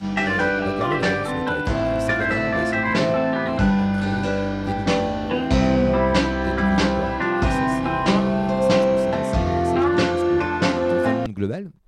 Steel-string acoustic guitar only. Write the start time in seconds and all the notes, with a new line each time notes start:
Already playing: G3
0.18 G4
0.39 D4 B4
0.81 B4
1.04 D3 B4
1.67 A2 A3 C4 E4 C5
2.10 C4
2.31 A3 E4
2.73 C5
2.95 E3 E4
3.59 G3
4.03 G4
4.24 D4 G4
4.67 G4
4.88 A3
5.51 C3 G3 E4 G4 C5
6.15 G3
6.58 G3
6.79 G3
7.22 G4
7.42 C3 G4
8.06 G3
8.49 C5
8.70 G3 E4
9.13 G4
9.34 F3 F4
9.97 A3
10.41 A4
10.62 A3 C4
11.06 F4